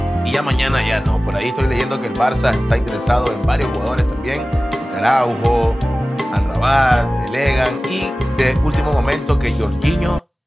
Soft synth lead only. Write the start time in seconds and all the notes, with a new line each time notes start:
Already playing: F5
0.35 A5
1.08 A5
4.38 F5
5.11 G5
5.84 A5
5.93 G5
6.03 F5
6.12 G5
6.21 A5
6.93 G#5
9.87 D5